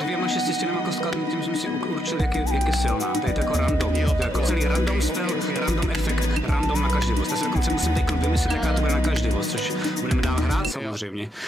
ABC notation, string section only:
X:1
M:4/4
L:1/8
Q:"Swing 16ths" 1/4=112
K:B
V:1 name="String section"
[D,F,B,Dd]8 | [D,F,B,DB]8- | [D,F,B,DB]8- | [D,F,B,DB]8- |
[D,F,B,DB]8 |]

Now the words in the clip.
dvěma šestistěnama kostkami, tím jsem si určil, jak je, jak je silná. Tady je to jako random. Jo, to jako celý random Ok, spell, ok, ok. random efekt, random nakažlivost. Já si dokonce musím teď vymyslet, jaká to bude nakažlivost, což budeme dál hrát samozřejmě.